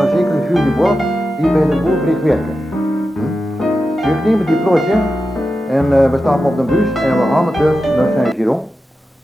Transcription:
Already playing: D5
0.00 D4
0.11 G3 A#3 F4
0.54 D2 D3 G4 G5
0.85 F4 F5
0.99 G3 A#3 F4 F5
1.43 A#1 D#4 D#5
1.72 C#4 C#5
1.86 G#3 A#3 C4 C#4 C5
2.29 D#2
2.72 G3 C#4 D#4
3.16 G#2
3.59 G#3 A#3 C4 D#4 F4 D#5
3.98 F5
4.03 D#2 G4 G5
4.46 G#3 A#3 C4 F4 F5
4.76 F4 F5
4.91 B1 B2
5.35 A3 B3 D4
5.80 E2
6.23 F3 G#3 D4 E4
6.68 A1 C4 C5
6.96 E4 E5
7.10 G3 A3 C4
7.54 E1 G4 G5
7.83 D4 D5
7.98 G3 A3 C4
8.25 E4 E5

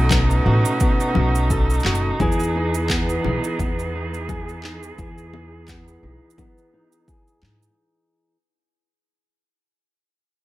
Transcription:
Already playing: B1 B2 A3 B3 C#4 D#4 F#4 A4
0.11 B3, kick, clap, low conga, cabasa
0.30 cabasa
0.46 A1 F#4
0.65 cabasa
0.80 B3, kick, cabasa
1.00 cabasa
1.15 B1 F#4, low conga
1.35 cabasa
1.50 A4, kick, cabasa
1.70 cabasa
1.73 cabasa
1.80 cabasa
1.85 F#1 F#4, clap
1.95 cabasa
2.20 E2 E3 B3 G#4, kick, low conga, cabasa
2.32 cabasa
2.40 cabasa
2.43 cabasa
2.56 D#4
2.74 cabasa
2.90 B3, kick, clap, cabasa
3.09 cabasa
3.24 B1 D#4, low conga
3.44 cabasa
3.59 E2 B3, kick, cabasa
3.79 cabasa
3.95 D#4
4.14 cabasa
4.29 G#4, kick, low conga, cabasa
4.49 cabasa
4.64 D#4, clap
4.83 cabasa
4.98 E2 E3 G#4, kick, cabasa
5.18 cabasa
5.34 D#4, low conga
5.68 B3, kick, clap, cabasa
5.88 cabasa
6.03 B1 D#4
6.30 cabasa
6.38 B3, kick, low conga, cabasa
6.58 cabasa
6.74 D#4
6.92 cabasa
7.08 G#4, kick, cabasa
7.28 cabasa
7.43 G#2 D#4, clap, low conga
7.63 cabasa

